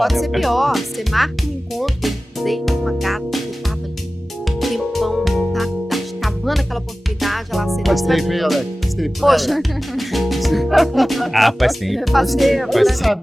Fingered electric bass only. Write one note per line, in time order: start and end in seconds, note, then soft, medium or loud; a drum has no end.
0.10 0.54 C#2 medium
1.07 1.35 D#2 medium
1.39 1.67 F2 medium
1.89 2.17 A#1 medium
2.68 3.12 C#2 medium
3.66 3.94 D#2 medium
3.98 4.26 F2 medium
4.47 4.61 C#2 medium
4.95 5.23 F1 medium
5.28 5.71 F#1 medium
6.24 6.52 G#1 medium
6.56 6.85 A#1 medium
7.06 7.48 F1 medium
7.53 7.82 G#1 medium
7.86 8.29 F#1 medium
8.83 9.11 G#1 medium
9.16 9.44 F1 medium
9.65 9.78 G#1 medium
10.13 10.41 C2 medium
10.45 10.89 C#2 medium
11.92 muted fingered electric bass stroke soft
12.08 12.51 B1 medium
13.04 13.09 C#2 medium